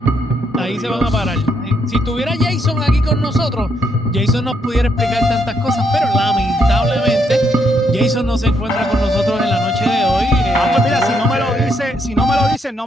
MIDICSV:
0, 0, Header, 1, 4, 480
1, 0, Start_track
1, 0, Tempo, 467654
1, 1035, Time_signature, 4, 2, 24, 8
1, 6312, Tempo, 463320
1, 12955, End_track
2, 0, Start_track
2, 0, Title_t, "Dizi"
2, 0, Program_c, 0, 73
2, 5109, Note_on_c, 0, 77, 77
2, 5556, Note_off_c, 0, 77, 0
2, 5832, Note_on_c, 0, 79, 73
2, 5893, Note_on_c, 0, 77, 69
2, 5908, Note_off_c, 0, 79, 0
2, 5961, Note_on_c, 0, 79, 82
2, 5977, Note_off_c, 0, 77, 0
2, 6770, Note_on_c, 0, 77, 79
2, 6785, Note_off_c, 0, 79, 0
2, 7010, Note_on_c, 0, 74, 69
2, 7025, Note_off_c, 0, 77, 0
2, 7101, Note_on_c, 0, 72, 62
2, 7116, Note_off_c, 0, 74, 0
2, 7159, Note_on_c, 0, 74, 79
2, 7175, Note_off_c, 0, 72, 0
2, 7493, Note_off_c, 0, 74, 0
2, 7499, Note_on_c, 0, 72, 64
2, 8427, Note_off_c, 0, 72, 0
2, 8950, Note_on_c, 0, 74, 63
2, 9019, Note_on_c, 0, 77, 59
2, 9034, Note_off_c, 0, 74, 0
2, 9097, Note_on_c, 0, 74, 76
2, 9113, Note_off_c, 0, 77, 0
2, 9671, Note_on_c, 0, 77, 76
2, 9686, Note_off_c, 0, 74, 0
2, 10164, Note_on_c, 0, 79, 86
2, 10180, Note_off_c, 0, 77, 0
2, 10636, Note_on_c, 0, 77, 78
2, 10652, Note_off_c, 0, 79, 0
2, 12074, Note_off_c, 0, 77, 0
2, 12570, Note_on_c, 0, 79, 86
2, 12955, Note_off_c, 0, 79, 0
2, 12955, End_track
3, 0, Start_track
3, 0, Title_t, "Taiko and cinematic ensemble drums"
3, 67, Note_on_c, 9, 47, 98
3, 68, Note_on_c, 9, 41, 59
3, 80, Note_on_c, 9, 48, 78
3, 170, Note_off_c, 9, 47, 0
3, 171, Note_off_c, 9, 41, 0
3, 183, Note_off_c, 9, 48, 0
3, 310, Note_on_c, 9, 47, 94
3, 321, Note_on_c, 9, 48, 52
3, 413, Note_off_c, 9, 47, 0
3, 424, Note_off_c, 9, 48, 0
3, 441, Note_on_c, 9, 48, 53
3, 544, Note_off_c, 9, 48, 0
3, 559, Note_on_c, 9, 48, 85
3, 662, Note_off_c, 9, 48, 0
3, 922, Note_on_c, 9, 48, 60
3, 1025, Note_off_c, 9, 48, 0
3, 1037, Note_on_c, 9, 41, 100
3, 1038, Note_on_c, 9, 48, 75
3, 1139, Note_off_c, 9, 41, 0
3, 1140, Note_off_c, 9, 48, 0
3, 1154, Note_on_c, 9, 45, 96
3, 1256, Note_off_c, 9, 45, 0
3, 1282, Note_on_c, 9, 48, 54
3, 1384, Note_off_c, 9, 48, 0
3, 1395, Note_on_c, 9, 45, 91
3, 1396, Note_on_c, 9, 48, 55
3, 1498, Note_off_c, 9, 45, 0
3, 1498, Note_off_c, 9, 48, 0
3, 1518, Note_on_c, 9, 48, 78
3, 1621, Note_off_c, 9, 48, 0
3, 1752, Note_on_c, 9, 45, 98
3, 1758, Note_on_c, 9, 48, 51
3, 1855, Note_off_c, 9, 45, 0
3, 1860, Note_off_c, 9, 48, 0
3, 1881, Note_on_c, 9, 48, 51
3, 1984, Note_off_c, 9, 48, 0
3, 1996, Note_on_c, 9, 48, 72
3, 1997, Note_on_c, 9, 45, 90
3, 1998, Note_on_c, 9, 41, 56
3, 2099, Note_off_c, 9, 48, 0
3, 2100, Note_off_c, 9, 45, 0
3, 2101, Note_off_c, 9, 41, 0
3, 2235, Note_on_c, 9, 48, 56
3, 2338, Note_off_c, 9, 48, 0
3, 2354, Note_on_c, 9, 45, 60
3, 2359, Note_on_c, 9, 48, 55
3, 2456, Note_off_c, 9, 45, 0
3, 2462, Note_off_c, 9, 48, 0
3, 2472, Note_on_c, 9, 45, 105
3, 2480, Note_on_c, 9, 48, 68
3, 2575, Note_off_c, 9, 45, 0
3, 2582, Note_off_c, 9, 48, 0
3, 2712, Note_on_c, 9, 45, 110
3, 2815, Note_off_c, 9, 45, 0
3, 2843, Note_on_c, 9, 48, 51
3, 2946, Note_off_c, 9, 48, 0
3, 2953, Note_on_c, 9, 45, 103
3, 2955, Note_on_c, 9, 47, 86
3, 2960, Note_on_c, 9, 41, 97
3, 2962, Note_on_c, 9, 48, 71
3, 3056, Note_off_c, 9, 45, 0
3, 3057, Note_off_c, 9, 47, 0
3, 3062, Note_off_c, 9, 41, 0
3, 3065, Note_off_c, 9, 48, 0
3, 3193, Note_on_c, 9, 47, 101
3, 3196, Note_on_c, 9, 48, 50
3, 3197, Note_on_c, 9, 45, 103
3, 3296, Note_off_c, 9, 47, 0
3, 3299, Note_off_c, 9, 45, 0
3, 3299, Note_off_c, 9, 48, 0
3, 3319, Note_on_c, 9, 48, 45
3, 3421, Note_off_c, 9, 48, 0
3, 3435, Note_on_c, 9, 45, 103
3, 3437, Note_on_c, 9, 47, 86
3, 3446, Note_on_c, 9, 48, 67
3, 3538, Note_off_c, 9, 45, 0
3, 3540, Note_off_c, 9, 47, 0
3, 3549, Note_off_c, 9, 48, 0
3, 3681, Note_on_c, 9, 41, 61
3, 3685, Note_on_c, 9, 48, 52
3, 3783, Note_off_c, 9, 41, 0
3, 3788, Note_off_c, 9, 48, 0
3, 3801, Note_on_c, 9, 48, 48
3, 3904, Note_off_c, 9, 48, 0
3, 3918, Note_on_c, 9, 45, 68
3, 3920, Note_on_c, 9, 47, 73
3, 3927, Note_on_c, 9, 48, 63
3, 4020, Note_off_c, 9, 45, 0
3, 4023, Note_off_c, 9, 47, 0
3, 4030, Note_off_c, 9, 48, 0
3, 4040, Note_on_c, 9, 45, 73
3, 4043, Note_on_c, 9, 47, 70
3, 4142, Note_off_c, 9, 45, 0
3, 4145, Note_off_c, 9, 47, 0
3, 4161, Note_on_c, 9, 48, 51
3, 4163, Note_on_c, 9, 45, 68
3, 4167, Note_on_c, 9, 47, 65
3, 4263, Note_off_c, 9, 48, 0
3, 4265, Note_off_c, 9, 45, 0
3, 4270, Note_off_c, 9, 47, 0
3, 4277, Note_on_c, 9, 48, 43
3, 4281, Note_on_c, 9, 47, 75
3, 4285, Note_on_c, 9, 45, 66
3, 4380, Note_off_c, 9, 48, 0
3, 4383, Note_off_c, 9, 47, 0
3, 4388, Note_off_c, 9, 45, 0
3, 4394, Note_on_c, 9, 48, 65
3, 4398, Note_on_c, 9, 45, 97
3, 4399, Note_on_c, 9, 47, 100
3, 4496, Note_off_c, 9, 48, 0
3, 4501, Note_off_c, 9, 45, 0
3, 4502, Note_off_c, 9, 47, 0
3, 4639, Note_on_c, 9, 48, 42
3, 4741, Note_off_c, 9, 48, 0
3, 4760, Note_on_c, 9, 48, 53
3, 4862, Note_off_c, 9, 48, 0
3, 4873, Note_on_c, 9, 41, 88
3, 4873, Note_on_c, 9, 45, 57
3, 4875, Note_on_c, 9, 48, 53
3, 4975, Note_off_c, 9, 41, 0
3, 4976, Note_off_c, 9, 45, 0
3, 4977, Note_off_c, 9, 48, 0
3, 4995, Note_on_c, 9, 45, 57
3, 5098, Note_off_c, 9, 45, 0
3, 5109, Note_on_c, 9, 45, 96
3, 5113, Note_on_c, 9, 48, 38
3, 5211, Note_off_c, 9, 45, 0
3, 5216, Note_off_c, 9, 48, 0
3, 5234, Note_on_c, 9, 48, 40
3, 5336, Note_off_c, 9, 48, 0
3, 5351, Note_on_c, 9, 41, 63
3, 5351, Note_on_c, 9, 45, 85
3, 5351, Note_on_c, 9, 48, 59
3, 5453, Note_off_c, 9, 45, 0
3, 5453, Note_off_c, 9, 48, 0
3, 5454, Note_off_c, 9, 41, 0
3, 5593, Note_on_c, 9, 45, 59
3, 5696, Note_off_c, 9, 45, 0
3, 5714, Note_on_c, 9, 45, 59
3, 5716, Note_on_c, 9, 48, 39
3, 5817, Note_off_c, 9, 45, 0
3, 5819, Note_off_c, 9, 48, 0
3, 5829, Note_on_c, 9, 48, 53
3, 5834, Note_on_c, 9, 45, 58
3, 5932, Note_off_c, 9, 48, 0
3, 5936, Note_off_c, 9, 45, 0
3, 5949, Note_on_c, 9, 45, 61
3, 6051, Note_off_c, 9, 45, 0
3, 6059, Note_on_c, 9, 45, 62
3, 6162, Note_off_c, 9, 45, 0
3, 6184, Note_on_c, 9, 45, 55
3, 6195, Note_on_c, 9, 48, 40
3, 6287, Note_off_c, 9, 45, 0
3, 6297, Note_off_c, 9, 48, 0
3, 6299, Note_on_c, 9, 45, 89
3, 6310, Note_on_c, 9, 48, 60
3, 6402, Note_off_c, 9, 45, 0
3, 6414, Note_off_c, 9, 48, 0
3, 6549, Note_on_c, 9, 41, 69
3, 6653, Note_off_c, 9, 41, 0
3, 6674, Note_on_c, 9, 48, 44
3, 6778, Note_off_c, 9, 48, 0
3, 6787, Note_on_c, 9, 48, 53
3, 6789, Note_on_c, 9, 41, 94
3, 6793, Note_on_c, 9, 47, 62
3, 6891, Note_off_c, 9, 48, 0
3, 6892, Note_off_c, 9, 41, 0
3, 6896, Note_off_c, 9, 47, 0
3, 6915, Note_on_c, 9, 47, 61
3, 7019, Note_off_c, 9, 47, 0
3, 7028, Note_on_c, 9, 48, 38
3, 7034, Note_on_c, 9, 47, 82
3, 7131, Note_off_c, 9, 48, 0
3, 7137, Note_off_c, 9, 47, 0
3, 7147, Note_on_c, 9, 48, 48
3, 7250, Note_off_c, 9, 48, 0
3, 7268, Note_on_c, 9, 47, 90
3, 7268, Note_on_c, 9, 48, 62
3, 7371, Note_off_c, 9, 48, 0
3, 7372, Note_off_c, 9, 47, 0
3, 7512, Note_on_c, 9, 47, 57
3, 7615, Note_off_c, 9, 47, 0
3, 7630, Note_on_c, 9, 47, 60
3, 7633, Note_on_c, 9, 48, 50
3, 7733, Note_off_c, 9, 47, 0
3, 7737, Note_off_c, 9, 48, 0
3, 7752, Note_on_c, 9, 47, 61
3, 7755, Note_on_c, 9, 48, 68
3, 7855, Note_off_c, 9, 47, 0
3, 7858, Note_off_c, 9, 48, 0
3, 7873, Note_on_c, 9, 47, 67
3, 7976, Note_off_c, 9, 47, 0
3, 7992, Note_on_c, 9, 47, 58
3, 8095, Note_off_c, 9, 47, 0
3, 8115, Note_on_c, 9, 47, 68
3, 8116, Note_on_c, 9, 48, 52
3, 8219, Note_off_c, 9, 47, 0
3, 8219, Note_off_c, 9, 48, 0
3, 8235, Note_on_c, 9, 47, 89
3, 8236, Note_on_c, 9, 48, 75
3, 8339, Note_off_c, 9, 47, 0
3, 8340, Note_off_c, 9, 48, 0
3, 8467, Note_on_c, 9, 41, 68
3, 8571, Note_off_c, 9, 41, 0
3, 8591, Note_on_c, 9, 48, 57
3, 8695, Note_off_c, 9, 48, 0
3, 8709, Note_on_c, 9, 45, 90
3, 8711, Note_on_c, 9, 41, 103
3, 8714, Note_on_c, 9, 48, 75
3, 8813, Note_off_c, 9, 45, 0
3, 8814, Note_off_c, 9, 41, 0
3, 8818, Note_off_c, 9, 48, 0
3, 8948, Note_on_c, 9, 37, 77
3, 8952, Note_on_c, 9, 48, 46
3, 9052, Note_off_c, 9, 37, 0
3, 9055, Note_off_c, 9, 48, 0
3, 9073, Note_on_c, 9, 48, 51
3, 9177, Note_off_c, 9, 48, 0
3, 9195, Note_on_c, 9, 41, 72
3, 9196, Note_on_c, 9, 48, 70
3, 9299, Note_off_c, 9, 41, 0
3, 9299, Note_off_c, 9, 48, 0
3, 9426, Note_on_c, 9, 45, 83
3, 9529, Note_off_c, 9, 45, 0
3, 9554, Note_on_c, 9, 48, 48
3, 9658, Note_off_c, 9, 48, 0
3, 9677, Note_on_c, 9, 48, 65
3, 9780, Note_off_c, 9, 48, 0
3, 9789, Note_on_c, 9, 45, 89
3, 9893, Note_off_c, 9, 45, 0
3, 10033, Note_on_c, 9, 45, 80
3, 10045, Note_on_c, 9, 48, 42
3, 10137, Note_off_c, 9, 45, 0
3, 10148, Note_off_c, 9, 48, 0
3, 10156, Note_on_c, 9, 48, 71
3, 10260, Note_off_c, 9, 48, 0
3, 10392, Note_on_c, 9, 41, 77
3, 10496, Note_off_c, 9, 41, 0
3, 10517, Note_on_c, 9, 48, 46
3, 10620, Note_off_c, 9, 48, 0
3, 10631, Note_on_c, 9, 41, 114
3, 10631, Note_on_c, 9, 45, 95
3, 10631, Note_on_c, 9, 47, 93
3, 10635, Note_on_c, 9, 48, 59
3, 10735, Note_off_c, 9, 41, 0
3, 10735, Note_off_c, 9, 45, 0
3, 10735, Note_off_c, 9, 47, 0
3, 10738, Note_off_c, 9, 48, 0
3, 10871, Note_on_c, 9, 37, 72
3, 10871, Note_on_c, 9, 48, 38
3, 10873, Note_off_c, 9, 37, 0
3, 10873, Note_on_c, 9, 37, 73
3, 10975, Note_off_c, 9, 48, 0
3, 10977, Note_off_c, 9, 37, 0
3, 10989, Note_on_c, 9, 48, 49
3, 11093, Note_off_c, 9, 48, 0
3, 11106, Note_on_c, 9, 48, 66
3, 11112, Note_on_c, 9, 47, 84
3, 11117, Note_on_c, 9, 45, 96
3, 11209, Note_off_c, 9, 48, 0
3, 11216, Note_off_c, 9, 47, 0
3, 11221, Note_off_c, 9, 45, 0
3, 11354, Note_on_c, 9, 37, 69
3, 11356, Note_off_c, 9, 37, 0
3, 11356, Note_on_c, 9, 37, 69
3, 11459, Note_off_c, 9, 37, 0
3, 11471, Note_on_c, 9, 48, 45
3, 11574, Note_off_c, 9, 48, 0
3, 11589, Note_on_c, 9, 48, 59
3, 11594, Note_on_c, 9, 47, 85
3, 11601, Note_on_c, 9, 45, 85
3, 11692, Note_off_c, 9, 48, 0
3, 11698, Note_off_c, 9, 47, 0
3, 11705, Note_off_c, 9, 45, 0
3, 11837, Note_on_c, 9, 47, 64
3, 11839, Note_on_c, 9, 45, 65
3, 11940, Note_off_c, 9, 47, 0
3, 11943, Note_off_c, 9, 45, 0
3, 11952, Note_on_c, 9, 45, 59
3, 11952, Note_on_c, 9, 47, 71
3, 11953, Note_on_c, 9, 48, 48
3, 12056, Note_off_c, 9, 45, 0
3, 12056, Note_off_c, 9, 47, 0
3, 12056, Note_off_c, 9, 48, 0
3, 12066, Note_on_c, 9, 48, 69
3, 12170, Note_off_c, 9, 48, 0
3, 12312, Note_on_c, 9, 41, 78
3, 12416, Note_off_c, 9, 41, 0
3, 12422, Note_on_c, 9, 48, 49
3, 12526, Note_off_c, 9, 48, 0
3, 12549, Note_on_c, 9, 48, 70
3, 12550, Note_on_c, 9, 45, 65
3, 12552, Note_on_c, 9, 41, 104
3, 12653, Note_off_c, 9, 45, 0
3, 12653, Note_off_c, 9, 48, 0
3, 12655, Note_off_c, 9, 41, 0
3, 12672, Note_on_c, 9, 45, 62
3, 12776, Note_off_c, 9, 45, 0
3, 12785, Note_on_c, 9, 48, 41
3, 12794, Note_on_c, 9, 45, 93
3, 12888, Note_off_c, 9, 48, 0
3, 12898, Note_off_c, 9, 45, 0
3, 12910, Note_on_c, 9, 48, 51
3, 12955, Note_off_c, 9, 48, 0
3, 12955, End_track
4, 0, Start_track
4, 0, Title_t, "Drums"
4, 75, Note_on_c, 9, 76, 59
4, 178, Note_off_c, 9, 76, 0
4, 558, Note_on_c, 9, 76, 41
4, 661, Note_off_c, 9, 76, 0
4, 798, Note_on_c, 9, 76, 39
4, 900, Note_off_c, 9, 76, 0
4, 918, Note_on_c, 9, 76, 44
4, 1021, Note_off_c, 9, 76, 0
4, 1038, Note_on_c, 9, 76, 51
4, 1141, Note_off_c, 9, 76, 0
4, 1393, Note_on_c, 9, 76, 41
4, 1496, Note_off_c, 9, 76, 0
4, 1519, Note_on_c, 9, 76, 44
4, 1622, Note_off_c, 9, 76, 0
4, 1756, Note_on_c, 9, 76, 42
4, 1858, Note_off_c, 9, 76, 0
4, 1997, Note_on_c, 9, 76, 56
4, 2099, Note_off_c, 9, 76, 0
4, 2476, Note_on_c, 9, 76, 45
4, 2579, Note_off_c, 9, 76, 0
4, 2720, Note_on_c, 9, 76, 39
4, 2822, Note_off_c, 9, 76, 0
4, 2844, Note_on_c, 9, 76, 46
4, 2946, Note_off_c, 9, 76, 0
4, 2961, Note_on_c, 9, 76, 57
4, 3064, Note_off_c, 9, 76, 0
4, 3326, Note_on_c, 9, 76, 46
4, 3429, Note_off_c, 9, 76, 0
4, 3446, Note_on_c, 9, 76, 43
4, 3549, Note_off_c, 9, 76, 0
4, 3685, Note_on_c, 9, 76, 44
4, 3788, Note_off_c, 9, 76, 0
4, 3925, Note_on_c, 9, 76, 55
4, 4027, Note_off_c, 9, 76, 0
4, 4400, Note_on_c, 9, 76, 42
4, 4502, Note_off_c, 9, 76, 0
4, 4644, Note_on_c, 9, 76, 41
4, 4746, Note_off_c, 9, 76, 0
4, 4762, Note_on_c, 9, 76, 46
4, 4865, Note_off_c, 9, 76, 0
4, 4881, Note_on_c, 9, 76, 37
4, 4983, Note_off_c, 9, 76, 0
4, 5361, Note_on_c, 9, 76, 36
4, 5464, Note_off_c, 9, 76, 0
4, 5834, Note_on_c, 9, 76, 49
4, 5936, Note_off_c, 9, 76, 0
4, 6314, Note_on_c, 9, 76, 36
4, 6417, Note_off_c, 9, 76, 0
4, 6791, Note_on_c, 9, 76, 49
4, 6895, Note_off_c, 9, 76, 0
4, 7269, Note_on_c, 9, 76, 40
4, 7372, Note_off_c, 9, 76, 0
4, 7753, Note_on_c, 9, 76, 50
4, 7857, Note_off_c, 9, 76, 0
4, 8236, Note_on_c, 9, 76, 34
4, 8340, Note_off_c, 9, 76, 0
4, 8710, Note_on_c, 9, 76, 39
4, 8813, Note_off_c, 9, 76, 0
4, 9197, Note_on_c, 9, 76, 39
4, 9300, Note_off_c, 9, 76, 0
4, 9672, Note_on_c, 9, 76, 45
4, 9776, Note_off_c, 9, 76, 0
4, 10155, Note_on_c, 9, 76, 31
4, 10258, Note_off_c, 9, 76, 0
4, 10633, Note_on_c, 9, 76, 44
4, 10736, Note_off_c, 9, 76, 0
4, 11114, Note_on_c, 9, 76, 34
4, 11218, Note_off_c, 9, 76, 0
4, 11594, Note_on_c, 9, 76, 45
4, 11697, Note_off_c, 9, 76, 0
4, 11833, Note_on_c, 9, 76, 28
4, 11936, Note_off_c, 9, 76, 0
4, 12078, Note_on_c, 9, 76, 32
4, 12181, Note_off_c, 9, 76, 0
4, 12556, Note_on_c, 9, 76, 45
4, 12659, Note_off_c, 9, 76, 0
4, 12955, End_track
0, 0, End_of_file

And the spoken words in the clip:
Por Ahí se van a parar. Si tuviera Jason aquí con nosotros, Jason nos pudiera explicar tantas cosas, pero lamentablemente Jason no se encuentra con nosotros en la noche de hoy. Eh, Ah, pues mira, si no me lo dice, si no me lo dice, no